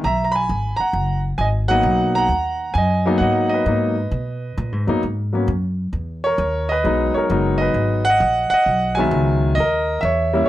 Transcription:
0.04 0.47 B1 medium
0.04 0.24 E5 medium
0.04 0.23 A#5 medium
0.24 0.34 A#5 medium
0.32 0.77 G#5 medium
0.32 0.75 B5 medium
0.49 0.77 G#1 medium
0.76 1.22 F#5 medium
0.76 1.20 A#5 medium
0.76 muted upright bass stroke soft
0.93 1.38 F#1 medium
1.38 1.83 G#1 medium
1.38 1.48 D#5 medium
1.38 1.45 G#5 medium
1.68 2.26 F#3 medium
1.68 2.27 A#3 medium
1.68 2.27 B3 medium
1.68 2.27 D#4 medium
1.68 2.13 D#5 medium
1.68 2.16 F#5 loud
1.83 2.28 B1 medium
2.15 2.73 F#5 medium
2.15 2.71 A#5 loud
2.29 2.73 D#2 medium
2.74 3.19 F#2 medium
2.74 3.21 G#5 medium
2.78 3.19 D#5 medium
3.06 3.63 F#3 medium
3.06 3.63 A#3 medium
3.06 3.64 B3 medium
3.06 3.64 D#4 medium
3.18 3.65 G#2 medium
3.18 3.48 F#5 medium
3.23 3.48 D#5 medium
3.49 4.83 D#5 medium
3.54 4.85 B4 medium
3.66 4.10 G#2 medium
3.66 3.94 F#3 medium
3.66 3.94 A#3 medium
3.66 3.94 B3 soft
3.66 3.95 D#4 medium
4.11 4.56 B2 medium
4.58 4.72 A#2 medium
4.72 4.87 G#2 medium
4.87 5.02 F#2 medium
4.87 5.01 F#3 medium
4.87 5.01 A#3 medium
4.87 5.01 B3 medium
4.87 5.02 D#4 medium
5.03 5.47 G#2 medium
5.33 5.46 F#3 medium
5.33 5.47 A#3 medium
5.33 5.47 B3 soft
5.33 5.47 C#4 medium
5.48 5.92 F#2 medium
5.93 6.37 E2 medium
6.24 6.68 A#4 medium
6.24 6.71 C#5 medium
6.38 6.83 D#2 medium
6.69 7.13 B4 medium
6.69 7.12 D#5 medium
6.84 7.13 B1 medium
6.84 7.28 F#3 medium
6.84 7.28 G#3 medium
6.84 7.28 B3 medium
6.84 7.29 D#4 medium
7.14 7.59 A#4 medium
7.14 7.57 C#5 medium
7.14 muted upright bass stroke soft
7.29 7.74 F#1 medium
7.29 8.00 F#3 medium
7.29 8.00 G#3 medium
7.29 8.00 B3 medium
7.29 8.01 D#4 medium
7.58 8.03 B4 medium
7.58 8.06 D#5 medium
7.74 8.19 G#1 medium
8.05 8.48 F#5 loud
8.10 8.50 D#5 medium
8.20 8.49 A#1 medium
8.50 8.95 D#5 medium
8.50 8.98 F#5 loud
8.50 muted upright bass stroke soft
8.66 9.10 B1 medium
8.95 9.54 F#3 medium
8.95 9.55 G#3 medium
8.95 9.55 B3 medium
8.95 9.58 G#5 medium
8.99 9.55 D#3 medium
8.99 9.55 E5 medium
9.11 9.56 C#2 medium
9.55 10.02 D#2 medium
9.55 9.99 D#5 medium
9.60 10.01 A#4 medium
10.01 10.47 E2 medium
10.01 10.44 C#5 medium
10.01 10.49 E5 medium
10.33 10.49 G3 medium
10.33 10.49 A#3 medium
10.33 10.49 C#4 medium
10.33 10.49 E4 medium
10.46 10.49 C#5 medium

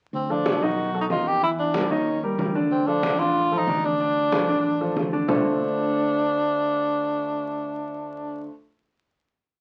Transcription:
0.13 0.58 D2 medium
0.13 0.33 C4 medium
0.13 high conga soft
0.30 0.56 F3 medium
0.30 0.65 D4 medium
0.30 0.56 F4 medium
0.30 0.56 A4 medium
0.30 high conga soft
0.46 high conga medium
0.61 1.06 B1 medium
0.61 0.88 D#3 medium
0.61 0.88 D#4 medium
0.61 1.00 F#4 medium
0.61 0.89 D#5 medium
0.61 high conga soft
0.78 high conga soft
0.94 1.07 F#3 medium
0.94 1.07 F#4 medium
0.94 1.07 A4 medium
0.94 high conga soft
1.01 1.05 D#4 medium
1.09 1.85 E2 medium
1.09 1.36 D#3 medium
1.09 1.37 D#4 medium
1.09 1.29 F4 medium
1.09 1.37 D#5 medium
1.09 high conga medium
1.26 1.43 G4 loud
1.26 high conga soft
1.42 1.69 E3 medium
1.42 1.69 E4 medium
1.42 1.50 E4 medium
1.42 1.69 E5 medium
1.42 high conga soft
1.58 1.92 D4 medium
1.58 high conga soft
1.74 1.88 G3 medium
1.74 1.88 G4 medium
1.74 1.88 A#4 medium
1.74 high conga medium
1.90 2.35 D#2 medium
1.90 2.17 D#3 medium
1.90 2.23 C#4 medium
1.90 2.17 D#4 medium
1.90 2.17 D#5 medium
1.90 high conga soft
2.07 high conga soft
2.23 2.36 G3 medium
2.23 2.36 G4 medium
2.23 2.36 A#4 medium
2.23 high conga soft
2.38 3.13 D2 medium
2.38 2.52 G3 medium
2.38 2.52 G4 medium
2.38 2.52 A#4 medium
2.38 high conga medium
2.55 2.81 D3 medium
2.55 2.81 D4 medium
2.55 2.82 D5 medium
2.71 2.88 C4 medium
2.71 high conga soft
2.87 3.14 F3 medium
2.87 3.21 D4 loud
2.87 3.14 F4 medium
2.87 3.14 A4 medium
2.87 high conga soft
3.03 high conga medium
3.19 3.64 A1 medium
3.19 3.46 D3 medium
3.19 3.46 D4 medium
3.19 3.59 F4 loud
3.19 3.46 D5 medium
3.19 high conga soft
3.35 high conga soft
3.51 3.65 F3 medium
3.51 3.65 F4 medium
3.51 3.65 A4 medium
3.51 high conga soft
3.58 3.87 D#4 loud
3.67 4.42 D2 medium
3.67 3.94 D3 medium
3.67 3.94 D4 medium
3.67 3.94 D5 medium
3.67 high conga medium
3.84 5.13 D4 medium
3.84 high conga soft
4.00 4.26 D3 medium
4.00 4.26 D4 medium
4.00 4.27 D5 medium
4.00 high conga soft
4.16 high conga soft
4.32 4.45 F3 medium
4.32 4.45 F4 medium
4.32 4.46 A4 medium
4.32 high conga medium
4.48 4.93 A1 medium
4.48 4.74 D3 medium
4.48 4.75 D4 medium
4.48 4.75 D5 medium
4.48 high conga soft
4.64 high conga soft
4.80 4.93 F3 medium
4.80 4.94 F4 medium
4.80 4.94 A4 medium
4.80 high conga soft
4.95 5.24 D2 medium
4.95 5.10 F3 medium
4.95 5.10 F4 medium
4.95 5.10 A4 medium
4.95 high conga medium
5.12 5.26 D3 medium
5.12 5.26 D4 medium
5.12 5.26 D5 medium
5.28 8.48 D2 medium
5.28 8.48 D3 medium
5.28 8.48 A3 medium
5.28 8.48 C4 medium
5.28 8.48 D4 medium
5.28 8.49 D4 medium
5.28 8.49 F4 medium
5.28 8.49 A4 medium
5.28 low conga medium

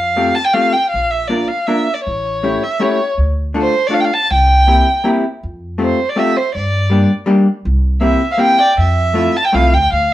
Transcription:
0.00 0.29 F2 medium
0.00 0.37 F5 medium
0.16 0.36 A3 soft
0.16 0.36 C4 soft
0.16 0.37 F4 soft
0.16 0.37 G4 medium
0.35 0.46 A5 medium
0.44 0.55 G5 medium
0.53 0.74 A3 medium
0.53 0.74 C4 soft
0.53 0.74 F4 soft
0.53 0.74 G4 soft
0.53 0.74 F5 medium
0.72 0.89 G5 medium
0.90 1.43 A#1 medium
0.90 1.12 F5 medium
1.10 1.29 E5 medium
1.28 1.49 A#3 soft
1.28 1.49 D4 soft
1.28 1.50 F4 soft
1.28 1.50 A#4 soft
1.28 1.50 D5 medium
1.48 1.68 F5 medium
1.67 1.87 A#3 medium
1.67 1.87 D4 medium
1.67 1.87 F4 soft
1.67 1.87 A#4 medium
1.67 1.95 E5 medium
1.94 2.04 D5 medium
2.04 2.55 A1 medium
2.04 2.65 C#5 medium
2.43 2.62 A3 soft
2.43 2.62 C#4 soft
2.43 2.62 E4 soft
2.43 2.63 G4 medium
2.63 2.84 E5 medium
2.80 2.99 A3 medium
2.80 2.99 C#4 soft
2.80 2.99 E4 soft
2.80 3.00 G4 medium
2.80 3.09 C#5 medium
3.18 3.66 D2 medium
3.54 3.74 A3 medium
3.54 3.74 D4 medium
3.54 3.74 F4 soft
3.54 3.74 A4 medium
3.61 3.88 C5 medium
3.87 4.10 A3 medium
3.87 4.10 D4 medium
3.87 3.95 D5 medium
3.91 4.10 F4 medium
3.91 4.10 A4 medium
3.91 4.02 F5 medium
4.00 4.15 F5 medium
4.00 4.06 G5 medium
4.14 4.31 A5 medium
4.31 4.79 C2 medium
4.31 5.03 G5 medium
4.67 4.86 A#3 medium
4.67 4.87 C4 soft
4.67 4.87 E4 soft
4.67 4.87 G4 soft
5.04 5.24 A#3 medium
5.04 5.24 C4 soft
5.04 5.24 E4 medium
5.04 5.24 G4 medium
5.43 5.92 F2 medium
5.78 5.98 A3 medium
5.78 5.98 C4 soft
5.78 5.99 F4 soft
5.78 5.98 G4 soft
5.83 6.11 C5 medium
6.09 6.20 D5 medium
6.16 6.36 A3 medium
6.16 6.36 C4 soft
6.16 6.36 F4 soft
6.16 6.36 G4 medium
6.16 6.38 E5 medium
6.37 6.54 C5 medium
6.55 7.03 G2 medium
6.55 7.07 D5 medium
6.90 7.10 G3 soft
6.90 7.10 A#3 soft
6.90 7.11 D4 soft
6.90 7.10 G4 soft
7.26 7.46 G3 medium
7.26 7.47 A#3 medium
7.26 7.47 D4 medium
7.26 7.47 G4 medium
7.65 8.14 C2 medium
8.01 8.21 A#3 medium
8.01 8.21 C4 medium
8.01 8.21 E4 soft
8.01 8.21 G4 soft
8.01 8.33 E5 medium
8.31 8.36 E5 medium
8.31 8.34 F5 medium
8.31 8.41 F5 medium
8.38 8.58 A#3 medium
8.38 8.58 C4 medium
8.38 8.58 E4 soft
8.38 8.58 G4 medium
8.38 8.61 G5 loud
8.60 8.78 D5 medium
8.78 9.27 F2 medium
8.78 9.38 E5 medium
9.14 9.34 A3 soft
9.14 9.34 C4 soft
9.14 9.34 E4 soft
9.14 9.35 F4 medium
9.37 9.46 A5 medium
9.45 9.56 G5 medium
9.52 9.71 C2 medium
9.52 9.72 A3 soft
9.52 9.72 C4 soft
9.52 9.73 E4 soft
9.52 9.73 F4 medium
9.52 9.75 F5 medium
9.73 9.90 D2 medium
9.73 9.92 G5 medium
9.92 10.13 D2 medium
9.92 10.13 F5 medium

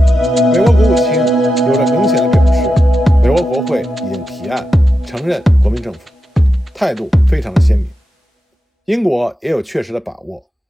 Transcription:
0.00 3.06 B3 medium
0.00 3.06 B4 medium
0.00 3.07 D#5 medium
0.00 3.06 E5 medium
0.00 3.07 G#5 medium
0.07 cabasa soft
0.24 cabasa soft
0.37 cabasa medium
0.54 cabasa soft
0.67 kick loud
0.67 cabasa soft
0.84 cabasa soft
0.97 cabasa medium
1.14 cabasa soft
1.27 cabasa soft
1.44 cabasa soft
1.57 cabasa medium
1.74 cabasa soft
1.87 cabasa soft
2.04 cabasa soft
2.17 cabasa medium
2.33 kick medium
2.33 cabasa soft
2.47 cabasa soft
2.64 cabasa soft
2.76 kick medium
2.76 cabasa medium
2.94 cabasa soft
3.06 kick loud
3.06 cabasa soft
3.24 cabasa soft
3.37 cabasa medium
3.54 cabasa soft
3.67 cabasa soft
3.84 cabasa soft
3.97 cabasa medium
4.14 cabasa soft
4.27 cabasa soft
4.44 cabasa soft
4.57 cabasa medium
4.73 kick medium
4.73 cabasa soft
4.87 cabasa soft
5.04 cabasa soft
5.17 cabasa medium
5.33 cabasa soft
5.46 kick loud
5.46 cabasa soft
5.63 cabasa soft
5.76 cabasa medium
5.93 cabasa soft
6.07 cabasa soft
6.23 cabasa soft
6.36 kick medium
6.36 cabasa medium
6.53 cabasa soft
6.67 cabasa soft
6.83 cabasa soft
6.97 cabasa medium
7.13 kick medium
7.13 cabasa soft
7.27 cabasa soft
7.43 cabasa soft
7.56 kick loud

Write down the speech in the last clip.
美国国务卿有了明显的表示，美国国会已经提案承认国民政府，态度非常的鲜明。英国也有确实的把握，